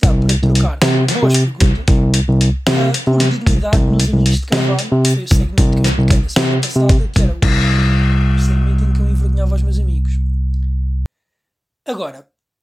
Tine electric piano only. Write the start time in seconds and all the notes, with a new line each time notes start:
0.03 C2
0.42 C2
0.82 C3
1.22 C3
1.61 C2
1.88 C2
2.27 C2
2.67 C3
3.07 C3
3.47 C2
3.73 C2
4.12 C2
4.52 C3
4.92 C3
5.31 C2
5.58 C2
5.98 C2
6.36 C3
6.75 C3
7.16 C2
7.42 C2